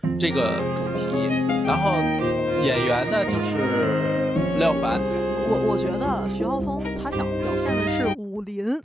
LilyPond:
<<
  \new Staff \with { instrumentName = "Violin" } { \time 3/4 \key f \minor \tempo 4 = 110 r8 bes'8 c''4 \tuplet 3/2 { des''8 ees''8 f''8 } | g''4 c''4 bes'4 | r8 bes'8 c''4 des''4 | c''2 r4 |
\key c \phrygian r8 bes'8 c''4 \tuplet 3/2 { ees''8 f''8 g''8 } | }
  \new Staff \with { instrumentName = "Cello" } { \time 3/4 \key f \minor c'8 g'8 aes'8 f'8 aes'4 | g'8 ees'8 g'8 f'8 g'8 ees'8 | f'8 ees'4. des'4 | aes'2~ aes'8 r8 |
\key c \phrygian r4 g'8 f'8 ees'4 | }
  \new Staff \with { instrumentName = "Grand piano" } { \clef bass \time 3/4 \key f \minor \tuplet 3/2 { f,8 c'8 aes8 c8 c'8 aes8 c8 c'8 aes8 } | \tuplet 3/2 { ees,8 ees'8 bes8 bes,8 ees'8 bes8 bes,8 ees'8 bes8 } | \tuplet 3/2 { aes,8 ees'8 c'8 ees8 ees'8 c'8 bes,,8 bes8 <des' g'>8 } | \tuplet 3/2 { c,8 f'8 aes8 c8 f'8 aes8 c,8 g8 <e' c''>8 } |
\key c \phrygian \tuplet 3/2 { c,8 ees'8 g8 g,8 ees'8 g8 g,8 ees'8 g8 } | }
>>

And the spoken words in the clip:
这个主题，然后。演员呢，就是廖凡。我我觉得徐浩峰他想表现的是武林。